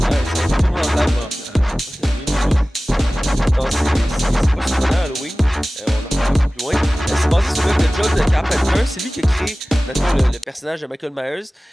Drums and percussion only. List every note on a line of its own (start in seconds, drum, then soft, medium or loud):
0.01 shaker soft
0.11 kick loud
0.11 snare loud
0.11 shaker soft
0.25 shaker soft
0.35 open hi-hat loud
0.35 shaker medium
0.49 shaker soft
0.59 kick loud
0.59 shaker soft
0.83 open hi-hat loud
0.83 shaker medium
0.97 shaker soft
1.07 kick loud
1.07 snare loud
1.07 shaker soft
1.21 shaker soft
1.31 open hi-hat loud
1.31 shaker medium
1.45 shaker soft
1.55 kick loud
1.55 shaker soft
1.69 shaker soft
1.79 open hi-hat loud
1.79 shaker medium
1.93 shaker soft
2.03 kick loud
2.03 snare loud
2.03 shaker soft
2.27 open hi-hat loud
2.27 shaker medium
2.41 shaker soft
2.51 kick loud
2.51 shaker soft
2.75 open hi-hat loud
2.75 shaker medium
2.89 shaker soft
2.99 kick loud
2.99 snare loud
2.99 shaker soft
3.13 shaker soft
3.23 open hi-hat loud
3.23 shaker medium
3.37 shaker soft
3.47 kick loud
3.47 shaker soft
3.61 shaker soft
3.71 open hi-hat loud
3.71 shaker medium
3.85 shaker soft
3.95 kick loud
3.95 snare loud
3.95 shaker soft
4.09 shaker soft
4.19 open hi-hat loud
4.19 shaker medium
4.33 shaker soft
4.43 kick loud
4.43 shaker soft
4.67 open hi-hat loud
4.67 shaker medium
4.81 shaker soft
4.91 kick loud
4.91 snare loud
4.91 shaker soft
5.05 shaker soft
5.15 open hi-hat loud
5.15 shaker medium
5.29 shaker soft
5.39 kick loud
5.39 shaker soft
5.53 shaker soft
5.63 open hi-hat loud
5.63 shaker medium
5.77 shaker soft
5.87 kick loud
5.87 snare loud
5.87 shaker soft
6.11 open hi-hat loud
6.11 shaker medium
6.25 shaker soft
6.35 kick loud
6.35 shaker soft
6.59 open hi-hat loud
6.59 shaker medium
6.73 shaker soft
6.83 kick loud
6.83 snare loud
6.83 shaker soft
6.97 shaker soft
7.07 open hi-hat loud
7.07 shaker medium
7.21 shaker soft
7.31 kick loud
7.31 shaker soft
7.45 shaker soft
7.55 open hi-hat loud
7.55 shaker medium
7.69 shaker soft
7.79 kick loud
7.79 snare loud
7.79 shaker soft
7.93 shaker soft
8.03 open hi-hat loud
8.03 shaker medium
8.17 shaker soft
8.27 kick loud
8.27 shaker soft
8.51 open hi-hat loud
8.51 shaker medium
8.65 shaker soft
8.75 kick loud
8.75 snare loud
8.75 shaker soft
8.89 shaker soft
8.99 open hi-hat loud
8.99 shaker medium
9.13 shaker soft
9.23 kick loud
9.23 shaker soft
9.37 shaker soft
9.47 open hi-hat loud
9.47 shaker medium
9.61 shaker soft
9.71 kick loud
9.71 snare loud
9.71 shaker soft
9.95 open hi-hat loud
9.95 shaker medium
10.09 shaker soft
10.19 kick loud
10.19 shaker soft
10.33 shaker soft